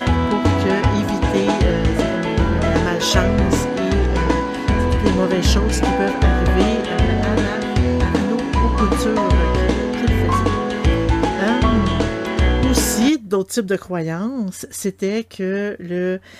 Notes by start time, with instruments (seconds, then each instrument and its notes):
Already playing: tenor saxophone E4
0.06 clean electric guitar E2 B2, steel-string acoustic guitar E2 B2 E3 G#3 B3 E4, upright bass E2, upright piano B4 E5 G#5, kick, ride
0.30 steel-string acoustic guitar G#3 E4, upright piano B4 E5 G#5, muted upright bass stroke, ride
0.45 steel-string acoustic guitar E2 B2 E3 G#3 B3 E4, clean electric guitar E2 C#3, upright bass F#2, upright piano B4 E5 G#5, snare, ride
0.68 clean electric guitar E2 B2, steel-string acoustic guitar E3 G#3 B3 E4, upright piano B4 E5 G#5, muted upright bass stroke, ride
0.83 clean electric guitar E2 C#3, upright bass G#2, steel-string acoustic guitar E3 G#3 B3 E4, upright piano B4 E5 G#5, kick, ride
1.07 steel-string acoustic guitar E3 G#3 B3 E4, upright piano B4 E5 G#5, muted upright bass stroke, ride
1.21 steel-string acoustic guitar E2 B2 E3 G#3 B3 E4, clean electric guitar E2 D3, upright bass B2, upright piano B4 E5 G#5, kick, snare
1.35 snare
1.46 clean electric guitar E2 B2, steel-string acoustic guitar E3 G#3 B3 E4, upright piano B4 E5 G#5, muted upright bass stroke, snare
1.60 upright bass A1, steel-string acoustic guitar A2 E3 A3 C#4 E4, clean electric guitar A2 E3, upright piano E3 A3 C#4, kick, ride
1.85 clean electric guitar A2 E3, steel-string acoustic guitar A3 C#4 E4, kick, snare, ride
1.97 clean electric guitar A2 F#3, steel-string acoustic guitar A2 E3 A3, upright piano D#5, snare, ride
2.01 steel-string acoustic guitar C#4 E4, upright piano E5
2.23 clean electric guitar A2 F#3, steel-string acoustic guitar A3 C#4 E4, upright piano A4, muted upright bass stroke, ride
2.37 upright bass E1, clean electric guitar A2 G3, steel-string acoustic guitar E3 A3 C#4 E4, upright piano E3 A3 C#4 B4, kick, snare, ride
2.58 clean electric guitar A2 G3, steel-string acoustic guitar E4, upright piano D#5, snare, ride
2.62 steel-string acoustic guitar A3 C#4, upright piano E5
2.76 clean electric guitar A2 F#3, steel-string acoustic guitar A2 E3 A3 C#4 E4, upright piano A4, snare, ride
3.00 clean electric guitar A2 F#3, steel-string acoustic guitar A3 C#4 E4, upright piano B4, muted upright bass stroke, ride
3.11 upright bass E1, clean electric guitar E2 B2, steel-string acoustic guitar E2 B2, upright piano D#5, kick, ride
3.15 steel-string acoustic guitar E3 G#3 B3 E4, upright piano E5
3.38 clean electric guitar E2 B2, upright piano E3 G#3 B3 G4, steel-string acoustic guitar E3 G#3 B3 E4, kick, ride
3.52 steel-string acoustic guitar E2 B2 E3 G#3 B3 E4, clean electric guitar E2 C#3, upright piano B4, snare, ride
3.76 clean electric guitar E2 C#3, steel-string acoustic guitar G#3 B3 E4, upright piano E5, muted upright bass stroke, ride
3.90 upright bass B1, clean electric guitar E2 D3, steel-string acoustic guitar E3 G#3 B3 E4, upright piano G4, kick, ride
4.15 clean electric guitar E2 D3, steel-string acoustic guitar E3 G#3 B3 E4, upright piano B4, snare, ride
4.26 steel-string acoustic guitar E2 B2 E3 G#3, clean electric guitar E2 C#3, upright piano E3 G#3 B3 A#4, snare, ride
4.30 steel-string acoustic guitar B3 E4, upright piano B4
4.54 clean electric guitar E2 C#3, steel-string acoustic guitar E3 G#3 B3 E4, muted upright bass stroke, ride
4.67 upright bass E1, clean electric guitar E2 B2, steel-string acoustic guitar E2 B2 E3 G#3 B3 E4, upright piano E3 G#3 B3, kick, ride
4.92 clean electric guitar E2 B2, steel-string acoustic guitar E3 G#3 B3 E4, kick, ride
5.06 steel-string acoustic guitar E2 B2 E3 G#3 B3 E4, clean electric guitar E2 C#3, snare, ride
5.30 clean electric guitar E2 C#3, upright piano E3 G#3 B3, steel-string acoustic guitar E3 G#3 B3 E4, muted upright bass stroke, ride
5.45 upright bass B1, clean electric guitar E2 D3, steel-string acoustic guitar E3 G#3 B3 E4, kick, snare, ride
5.69 clean electric guitar E2 D3, steel-string acoustic guitar E3 G#3 B3 E4, ride
5.81 clean electric guitar E2 C#3, steel-string acoustic guitar E2 B2 E3 G#3 B3, upright piano B4 F#5, snare, ride
5.85 steel-string acoustic guitar E4, upright piano G5
6.07 clean electric guitar E2 C#3, steel-string acoustic guitar E3 G#3 B3 E4, upright piano B4 G5, muted upright bass stroke, snare, ride
6.22 upright bass B1, steel-string acoustic guitar B2 D#3 A3 B3 F#4, clean electric guitar B2 F#3, upright piano D#3 A3 C#4 F#4 D5, kick, ride
6.46 clean electric guitar B2 F#3, steel-string acoustic guitar A3 B3 F#4, upright piano F#4 D5, kick, ride
6.60 steel-string acoustic guitar B2 D#3 A3 B3 F#4, clean electric guitar B2 G#3, upright piano F#4 D#5, snare, ride
6.84 clean electric guitar B2 G#3, steel-string acoustic guitar A3 B3 F#4, muted upright bass stroke, ride
6.98 upright bass F#1, clean electric guitar B2 A3, steel-string acoustic guitar D#3 A3 B3 F#4, kick, ride
7.23 clean electric guitar B2 A3, steel-string acoustic guitar A3 B3 F#4, ride
7.37 steel-string acoustic guitar B2 D#3 A3 B3 F#4, clean electric guitar B2 G#3, snare, ride
7.61 clean electric guitar B2 G#3, steel-string acoustic guitar A3 B3 F#4, muted upright bass stroke, ride
7.76 steel-string acoustic guitar E2 B2 E3 G#3 B3 E4, upright bass E2, clean electric guitar E2 B2, kick, ride
8.00 clean electric guitar E2 B2, upright piano E3 G#3 B3, steel-string acoustic guitar E3 G#3 B3, kick, snare, ride
8.14 steel-string acoustic guitar E2 B2 E3 G#3 B3 E4, clean electric guitar E2 C#3, snare, ride
8.39 clean electric guitar E2 C#3, steel-string acoustic guitar E3 G#3 B3 E4, muted upright bass stroke, ride
8.53 upright bass B1, clean electric guitar E2 D3, steel-string acoustic guitar G#3 B3 E4, upright piano B5, kick, snare, ride
8.75 clean electric guitar E2 D3, upright piano E3 G#3 B3 C#6, steel-string acoustic guitar G#3 B3 E4, snare, ride
8.79 steel-string acoustic guitar E3, upright piano D6
8.91 steel-string acoustic guitar E2 B2 E3 G#3 B3 E4, clean electric guitar E2 C#3, upright piano D6, snare, ride
9.15 clean electric guitar E2 C#3, steel-string acoustic guitar G#3 B3 E4, upright piano D#5 B5, muted upright bass stroke, snare, ride
9.29 upright bass B1, steel-string acoustic guitar B2 D#3 A3 B3 F#4, clean electric guitar B2 F#3, kick, ride
9.54 clean electric guitar B2 F#3, upright piano D#3 A3 C#4, steel-string acoustic guitar A3 B3 F#4, kick, snare, ride
9.68 steel-string acoustic guitar B2 D#3 A3 B3 F#4, clean electric guitar B2 G#3, snare, ride
9.92 clean electric guitar B2 G#3, steel-string acoustic guitar A3 B3 F#4, muted upright bass stroke, ride
10.06 upright bass F#1, clean electric guitar B2 A3, steel-string acoustic guitar D#3 A3 B3 F#4, kick, ride
10.29 clean electric guitar B2 A3, steel-string acoustic guitar B3 F#4, upright piano C6 C#6, snare, ride
10.33 steel-string acoustic guitar A3
10.45 steel-string acoustic guitar B2 D#3 A3 B3 F#4, clean electric guitar B2 G#3, snare, ride
10.69 clean electric guitar B2 G#3, steel-string acoustic guitar A3 B3 F#4, muted upright bass stroke, ride
10.83 upright bass A1, steel-string acoustic guitar A2 E3 A3 C#4 E4, clean electric guitar A2 E3, upright piano E3 A3 C#4, kick, ride
11.07 clean electric guitar A2 E3, steel-string acoustic guitar A3 C#4 E4, upright piano A5, kick, snare, ride
11.22 steel-string acoustic guitar A2 E3 A3 C#4 E4, clean electric guitar A2 F#3, upright piano G#5, snare, ride
11.46 clean electric guitar A2 F#3, steel-string acoustic guitar A3 C#4 E4, upright piano A5, muted upright bass stroke, ride
11.61 upright bass E1, clean electric guitar A2 G3, steel-string acoustic guitar E3 A3 C#4 E4, upright piano E5 C#6, kick, ride
11.85 clean electric guitar A2 G3, steel-string acoustic guitar A3 C#4 E4, snare, ride
11.99 steel-string acoustic guitar A2 E3 A3 C#4 E4, clean electric guitar A2 F#3, snare, ride
12.23 clean electric guitar A2 F#3, steel-string acoustic guitar A3 C#4 E4, muted upright bass stroke, ride
12.37 upright bass B1, steel-string acoustic guitar B2 D#3 A3 B3 F#4, clean electric guitar B2 F#3, upright piano D#3 A3 C#4, kick, ride
12.61 clean electric guitar B2 F#3, steel-string acoustic guitar A3 B3 F#4, kick, ride
12.76 steel-string acoustic guitar B2 D#3 A3 B3 F#4, clean electric guitar B2 G#3, snare, ride
13.00 clean electric guitar B2 G#3, steel-string acoustic guitar A3 B3 F#4, muted upright bass stroke, ride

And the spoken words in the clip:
pour que éviter euh, comme la, la, malchance et euh, toutes les mauvaises choses qui peuvent arriver à la à nos aux cultures qu'ils faisaient. Hum, aussi, d'autres types de croyances, c'était que le,